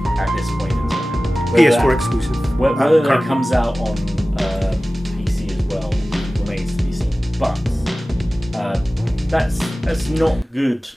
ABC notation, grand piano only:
X:1
M:4/4
L:1/8
Q:1/4=138
K:Fdor
V:1 name="Grand piano"
b c'3 c'2 b a | b d'3 c'3 b | z8 | z8 |
z8 | z8 |]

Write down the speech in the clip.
at this point in time, Whether PS4 that- exclusive. whe- uh, Whether that comes out on um, PC as well is remains to be seen. But uh, that's that's not good.